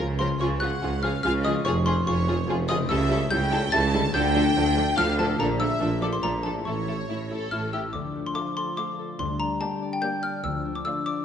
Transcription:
Already playing: C#3 F3 C#4 F4 A#4
0.00 C#2 C#3
0.19 C#3 F3 F4 A#4 C5 C6
0.26 C#4
0.31 F4
0.35 G#4
0.39 C#2 C#3 F3 F4 G#4 C#5 C#6
0.60 F3 F4 G#4 F#5 F#6
0.82 C#2 C#3 F3 F4 G#4
1.02 F3 F4 G#4 F5 F6
1.23 C#2 C#3 F3 F4 G#4 F5 F6
1.44 F3 F4 G#4 D#5 D#6
1.51 C#4
1.56 F4
1.61 F1 G#4
1.65 F1 F2 F3 F4 G#4 C#5 C#6
1.86 F3 F4 G#4 C5 C6
2.06 F1 F2 F3 F4 G#4 C#5 C#6
2.28 F3 F4 G#4
2.47 F1 F2 F3 F4 G#4
2.68 C#3 F3 F4 G#4 D#5 D#6
2.76 A3
2.80 E4
2.84 C#3 G4
2.89 C#2 G3 E4 A4 E5 E6
3.09 G3 E4 A4
3.30 C#2 C#3 G3 E4 A4 G5 G6
3.51 G3 E4 A4
3.72 C#2 C#3 G3 E4 A4 A5 A6
3.93 D3 G3 E4 A4
4.01 A3
4.05 D4
4.10 D3 F3 F4
4.14 D2 D4 A4 G5 G6
4.35 F3 D4 A4
4.56 D2 D3 F3 D4 A4
4.77 F3 D4 A4
4.97 D2 D3 F3 D4 A4 F5 F6
5.18 A#2 F3 D4 A4 A5
5.25 A3
5.30 D4
5.34 F4
5.39 A#1 A#2 F3 D4 A4 A#4 A#5
5.59 F3 D4 A4 E5 E6
5.80 A#1 A#2 F3 D4 A4
6.02 F3 D4 A4 D5 D6
6.12 C5 C6
6.22 A#1 A#2 F3 D4 A4 A#4 A#5
6.43 F3 D4 A4 A5
6.48 A2
6.53 A3
6.57 E4
6.62 A1 A2 A4 C#6
6.66 A1 A3 E4 A4 C#5
6.87 A3 E4 A4
7.08 A1 A2 A3 E4
7.30 A3 E4 A4
7.51 A1 A2 A3 E4 F6
7.73 A3 E4 G4 E6
7.93 D2 D3 F3 D4 D6
8.15 A3
8.26 C6
8.35 A3 F4 A4 D6
8.57 A4 C6
8.77 A3 F4 A4 F5 D6
8.99 A4
9.19 D2 D3 G3 C6
9.40 D4 A#5
9.61 A#3 G4 D5 A5
9.82 D5
9.93 G5
10.02 A#3 G4 D5 G5 G6
10.23 D5 F6
10.44 D2 D3 F3 D4 E6
10.65 D4
10.75 D6
10.85 A3 F4 D5 E6
11.06 D5 D6

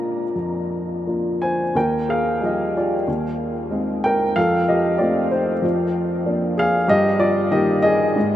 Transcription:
Already playing: A#2 A#3 D4 F4 D5 A#5
0.36 F2
1.07 A#3 D4 F4
1.42 C5 G#5
1.75 D#2 A#4 G5
2.09 G#4 F5
2.41 F3 G3 D#4 G4
2.45 D#5
2.77 F4 D5
3.08 D#2
3.70 G#3 C4 D#4
4.04 A#4 G5
4.36 F2 A4 F5
4.68 G4 D#5
4.98 F3 A3 C4 F4 D5
5.31 D#4 C5
5.62 F2
6.25 F3 A#3 D4
6.58 G#4 F5
6.88 G2 G4 D#5
7.19 F4 D5
7.51 D#3 A#3 D#4 G4 D#5
7.82 G#4 D#5
8.16 G#2

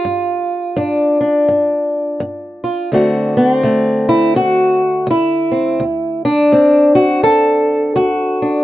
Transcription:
Already playing: F4
0.05 G2
0.76 G2 D4
1.21 D4
1.48 G2
2.20 G2
2.64 F4
2.92 D2 D3 A3 C4 F#4
3.37 B3
3.50 C4
3.63 D2 A3
4.09 E4
4.35 D2 F#4
5.07 D2 E4
5.52 C4
5.80 D2
6.25 D4
6.52 D2 C4
6.95 F#4
7.23 D2 A4
7.96 D2 F#4
8.42 D4

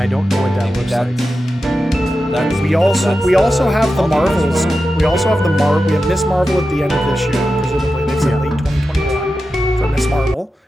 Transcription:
Already playing: G2
0.31 G3 B3 F4 A4, snare, hi-hat pedal, ride
0.60 ride
0.74 B2, kick, ride
1.18 snare, hi-hat pedal, ride
1.48 ride
1.62 C3 E3 A#3 D4, kick, ride
1.92 A4, kick, ride
2.06 hi-hat pedal
2.36 C3 E3 A#3 D4, ride
2.50 G2 G4, kick, ride
2.81 A#4
2.94 snare, hi-hat pedal, ride
3.24 C2
3.38 C#2 A4, kick, ride
3.82 G4, snare, hi-hat pedal, ride
4.11 C#2 G3 A#3 E4, ride
4.26 E2 A#4, kick, ride
4.55 G3 A#3 E4
4.70 A#4, snare, hi-hat pedal, ride
5.00 B4, kick, ride
5.14 G2 G3 B3 F4 A4
5.58 snare, hi-hat pedal, ride
5.88 A4, ride
6.02 D2, kick, ride
6.47 G4, snare, hi-hat pedal, ride
6.75 D2
6.89 B1 G3 B3 F4 A4 B4, kick, ride
7.22 A4
7.33 G3 B3 F4 A4, snare, hi-hat pedal, ride
7.64 A4, ride
7.77 D2, snare
8.07 snare
8.22 hi-hat pedal, mid tom
8.51 mid tom
8.65 D2, kick, crash
8.95 G4, kick, ride
9.09 C2, hi-hat pedal
9.39 ride
9.53 A1 F#4, kick, ride
9.84 A4
9.97 G4, snare, hi-hat pedal, ride
10.26 F#4, ride

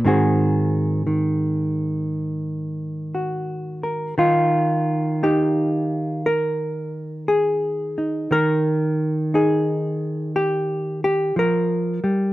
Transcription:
0.04 G#2 D#3 C4 F#4 G#4
1.07 D#3
3.15 F#4
3.83 A#4
4.18 D#3 D#4 F4
5.23 D#4 G4
6.26 A#4
7.28 G#4
7.98 D#4
8.31 D#3 A#4
9.34 D#4 G#4
10.36 G4
11.04 G4
11.36 F3 A#4
12.04 G3

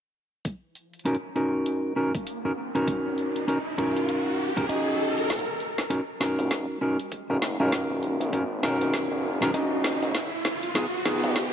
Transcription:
0.45 kick, closed hi-hat, riser
0.75 closed hi-hat
0.93 closed hi-hat
0.99 closed hi-hat
1.05 C#4 D#4 F#4 A#4, closed hi-hat
1.15 closed hi-hat
1.35 C#4 D#4 F#4 A#4, closed hi-hat
1.66 closed hi-hat
1.96 C#4 D#4 F#4 A#4
2.15 kick, closed hi-hat
2.27 closed hi-hat
2.45 C#4 D#4 F#4 A#4
2.75 C#4 D#4 F#4 A#4, closed hi-hat
2.88 kick, closed hi-hat
3.18 closed hi-hat
3.36 closed hi-hat
3.48 C#4 D#4 F#4 A#4, closed hi-hat
3.78 C#4 D#4 F#4 A#4, kick, closed hi-hat
3.96 closed hi-hat
4.09 closed hi-hat
4.57 C#4 D#4 F#4 A#4, kick, closed hi-hat
4.69 C#4 D#4 F#4 D#5, closed hi-hat
5.18 closed hi-hat
5.30 D#1, kick, snare, closed hi-hat, riser
5.33 closed hi-hat
5.36 closed hi-hat
5.39 closed hi-hat
5.45 closed hi-hat
5.60 closed hi-hat
5.78 snare, closed hi-hat
5.90 C#4 D#4 F#4 A#4, kick, closed hi-hat
6.20 C#4 D#4 F#4 A#4, snare, open hi-hat
6.39 D#1, closed hi-hat
6.51 kick, snare, closed hi-hat
6.81 C#4 D#4 F#4 A#4
6.99 closed hi-hat
7.12 kick, closed hi-hat
7.30 F#1 C#4 D#4 F#4 A#4
7.42 snare, open hi-hat
7.60 C#2 C#4 D#4 F#4 A#4
7.72 kick, snare, closed hi-hat
7.90 D#1
8.03 closed hi-hat
8.20 G#1, closed hi-hat
8.33 C#4 D#4 F#4 A#4, kick, closed hi-hat
8.63 C#2 C#4 D#4 F#4 A#4, snare, open hi-hat
8.81 D#1, closed hi-hat
8.94 kick, snare, closed hi-hat
9.11 F#1
9.42 C#4 D#4 F#4 A#4, snare, closed hi-hat
9.54 D#1 C#4 D#4 F#4 D#5, kick, closed hi-hat
9.84 snare, open hi-hat
10.02 D#1, closed hi-hat
10.15 F1, kick, snare, closed hi-hat
10.45 snare, closed hi-hat
10.63 closed hi-hat
10.75 B3 D#4 F4 G#4, kick, snare, closed hi-hat
11.05 B3 D#4 F4 G#4, snare, open hi-hat
11.24 F1, closed hi-hat
11.36 kick, snare, closed hi-hat

